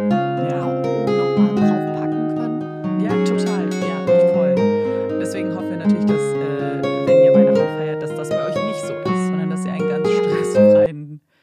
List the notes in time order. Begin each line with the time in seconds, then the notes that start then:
Already playing: G#2 D#4
0.11 C#3 F4
0.37 C4
0.62 C4
0.84 A#4
1.07 G#4
1.37 G#3
1.57 F#4
1.61 D#3
1.87 D#4
2.12 D#4
2.36 D#4
2.61 D#4
2.84 F#3
3.09 F#3 C#4 F#4 G#4
3.35 D#4
3.46 F#4
3.59 D#4
3.71 F#4
3.81 C#5
4.07 F3 C5
4.34 F#3
4.57 G#2 A#4
4.85 C4
5.09 D#4
5.35 D#4
5.59 D#4
5.84 G#3
6.09 C#3 G#4
6.35 C#4
6.59 F4
6.83 C#5
7.07 C5
7.34 G#3
7.55 D#3 A#4
8.10 F4
8.31 D#5
8.56 C#5
8.83 F4
9.05 F#3 F#4
9.79 A#4
10.04 G#4
10.32 F#4
10.55 G#2 C5